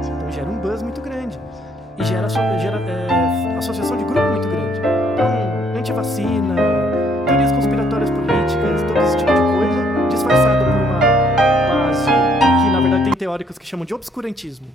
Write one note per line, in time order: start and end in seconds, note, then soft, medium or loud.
0.00 1.93 D2 soft
0.00 1.93 A3 soft
0.00 1.94 C4 soft
0.00 1.94 D4 soft
0.00 1.95 E4 soft
0.00 0.66 F4 soft
0.00 0.66 C5 soft
0.00 0.70 F5 medium
2.00 3.07 A2 soft
2.35 2.95 A3 soft
2.35 3.06 E5 soft
2.35 3.09 G5 medium
2.75 3.07 E4 soft
3.09 4.13 F2 soft
3.09 4.12 F5 soft
3.09 4.16 A5 medium
3.44 4.02 A3 soft
3.82 4.13 D4 soft
3.82 4.13 G4 soft
4.16 5.17 G2 soft
4.16 4.82 A4 soft
4.16 4.85 D5 medium
4.51 5.06 A3 soft
4.83 5.16 D4 soft
4.83 5.16 F4 soft
4.83 5.17 C5 soft
4.83 5.19 E5 medium
5.18 6.20 A2 soft
5.18 6.19 C5 soft
5.18 6.23 F#5 medium
5.53 6.09 A3 soft
5.88 6.20 C4 soft
5.88 6.20 E4 soft
6.24 7.24 F2 soft
6.57 7.13 G#3 soft
6.57 7.23 C5 soft
6.57 7.26 D#5 medium
6.92 7.23 C4 soft
6.92 7.24 F4 soft
7.27 8.27 C#2 soft
7.27 8.25 C#5 soft
7.27 8.29 F5 medium
7.63 8.16 G#3 soft
7.96 8.26 D#4 soft
7.96 8.27 F4 soft
8.28 9.26 D#2 soft
8.28 8.92 F4 medium
8.28 8.95 A#4 medium
8.63 9.16 G#3 soft
8.95 9.26 D#4 soft
8.95 9.27 F4 soft
8.95 9.27 G#4 medium
8.95 9.29 C5 medium
9.27 10.28 F2 soft
9.27 10.28 G#4 medium
9.27 10.31 D5 medium
9.62 10.17 G#3 soft
9.96 10.27 D4 soft
9.96 10.28 F4 soft
10.30 12.37 C2 medium
10.30 10.98 C5 medium
10.30 11.02 D#5 medium
10.66 11.23 G2 soft
11.01 11.59 A#3 soft
11.01 11.35 D5 medium
11.01 11.37 F5 medium
11.38 11.94 C4 soft
11.38 12.04 D#5 medium
11.38 12.07 G5 medium
11.72 12.28 D4 soft
12.07 12.42 A#3 soft
12.07 12.40 F5 medium
12.07 12.41 G#5 medium
12.41 13.14 F2 medium
12.41 13.07 G5 medium
12.41 13.11 A#5 medium
12.78 13.14 C3 soft